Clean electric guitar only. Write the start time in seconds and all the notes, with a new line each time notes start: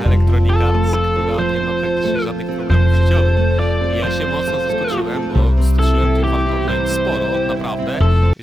Already playing: A#3 D4 A4
0.06 F3
0.28 C4
0.50 F4
0.72 A4
0.94 F4
1.16 C4
1.38 F3
1.60 C4
1.82 F4
2.04 A4
2.26 F4
2.49 C4
2.70 F3
2.92 C4
3.14 F4
3.37 A4
3.59 F4
3.81 C4
4.03 F3
4.25 C4
4.47 F4
4.70 A4
4.91 F4
5.14 C4
5.35 G3
5.58 C4
5.80 E4
6.02 G4
6.24 E4
6.46 C4
6.68 G3
6.90 C4
7.13 E4
7.34 G4
7.56 E4
7.79 C4
8.01 F3
8.23 C4